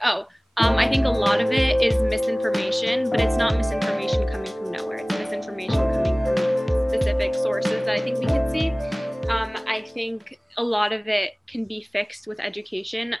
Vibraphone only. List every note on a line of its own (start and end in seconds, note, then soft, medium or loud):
0.62 1.11 E5 loud
1.14 1.25 C5 medium
1.28 1.45 C5 loud
1.48 1.58 A4 medium
1.58 3.14 C5 medium
3.17 3.66 E5 loud
3.72 3.81 D5 medium
3.82 4.00 D5 medium
4.02 4.13 C5 medium
4.12 5.05 A4 medium
5.11 5.39 D5 medium
5.73 6.22 E5 loud
6.25 6.35 C5 medium
6.36 6.55 C5 medium
6.57 6.68 A4 medium
6.68 8.24 C5 medium
8.27 8.77 E5 loud
8.80 8.91 D5 medium
8.94 9.11 D5 medium
9.12 9.23 C5 medium
9.24 10.16 A4 medium
10.21 10.49 D5 medium